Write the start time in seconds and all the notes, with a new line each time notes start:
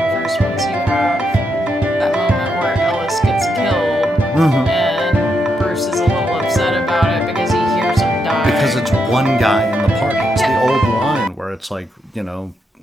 Already playing: G3 B3 E4 G4 E5
0.10 E3 G3 B3 G4
0.25 G3 B3 G4, bodhran
0.39 G2 D3 G3 C4 D4 G4 D5, bodhran
0.57 G3 C4 D4 G4 G5, bodhran
0.72 G3 C4 D4 F4 G4 F5
0.86 G2 D3 G3 C4 D4 F4 G4 F5, bodhran
1.03 G3 C4 D4 G4
1.19 G3 C4 D4 G4 G5, bodhran
1.34 C3 E3 G3 D4 E4 G4 E5, bodhran
1.52 G3 D4 G4, bodhran
1.66 E3 G3 D4 G4 D5, bodhran
1.81 C3 E3 G3 D4 G4 D5, bodhran
2.00 E3 G3 D4 G4
2.14 G3 D4 E4 G4 E5, bodhran
2.29 C3 E3 G3 C4 G4 C5, bodhran
2.46 G3 C4 F4 G4 F5, bodhran
2.61 E3 G3 C4 E4 G4 E5
2.76 C3 E3 G3 C4 E4 G4 E5, bodhran
2.91 E3 G4 A5
2.95 G3 C4 G4 G5
3.08 G3 C4 G4 A4 A5, bodhran
3.23 B3 D4 G4 B4 G5, bodhran
3.41 D4 F4 G4 B4 F5, bodhran
3.56 B3 D4 E4 G4 B4 E5
3.70 B3 D4 G4 B4 D5, bodhran
3.88 B3 D4 G4 B4
4.03 D4 G4 B4, bodhran
4.18 C3 E3 G3 D4 G4 D5, bodhran
4.33 G4 G5 A5, bodhran
4.37 G3 D4
4.48 E3 G3 E4 F4
4.52 D4 G4 E5
4.66 C3 E3 G3 D4 E4 G4 E5, bodhran
4.84 E3 G3 D4 G4
4.98 G3 C4 G4 C5, bodhran
5.13 D2 A2 D3 A3 D4 F4 D5, bodhran
5.31 D3 A3 D4 F4, bodhran
5.46 D3 A3 D4 F4, bodhran
5.60 D2 A2 D3 A3 D4 F4, bodhran
5.78 D3 A3 D4 F4
5.93 D3 A3 D4 F4 F5, bodhran
6.07 C3 E3 G3 C4 G4 G5, bodhran
6.26 G3 C4 F4 G4 F5
6.40 E3 G3 C4 E4 G4 E5, bodhran
6.56 C3 E3 G3 C4 G4 C5, bodhran
6.73 E3 G3 C4 G4, bodhran
6.88 G3 C4 G4 C5, bodhran
6.95 bodhran
7.02 D2 A2 D3 A3 D4 F4 D5, bodhran
7.20 D3 A3 D4 F4 F5
7.34 D3 A3 D4 G4 G5, bodhran
7.38 F4
7.49 D2 A2 D3 A3 D4 F4 A4 A5, bodhran
7.67 D3 A3 D4 F4, bodhran
7.82 A3 D4 F4 F5, bodhran
7.86 D3, bodhran
7.96 G3 A3 B3 D4 G4 G5, bodhran
8.16 A3 B3 D4
8.30 G3 A3 B3 D4 E4 E5, bodhran
8.44 G3 A3 B3 D4 D5, bodhran
8.62 G3 A3 B3 D4, bodhran
8.76 B3 D4 D5
8.80 A3
8.85 bodhran
8.90 C3 E3 G3 C4 E4 E5, bodhran
9.10 G3 C4 E4 G4 G5
9.25 E3 G3 C4 E4 F4 F5, bodhran
9.40 C3 E3 G3 C4 E4 E5, bodhran
9.59 E3 G3 C4 E4, bodhran
9.73 G3 C4 D4 E4 D5, bodhran
9.80 bodhran
9.88 A2 E3 A3 C4 E4 E5, bodhran
10.00 F5
10.06 A3 C4 E4
10.10 E4 E5
10.20 E3 A3 C4 E4 G5, bodhran
10.36 A2 E3 A3 C4 E4 A4 A5, bodhran
10.53 E3 A3 C4 E4, bodhran
10.68 A3 C4 E4 C5 C6, bodhran
10.75 bodhran
10.82 E3 G3 B3 E4 B4 B5, bodhran
11.00 G3 B3 E4 A4 A5
11.15 E3 G3 B3 E4 B4 B5, bodhran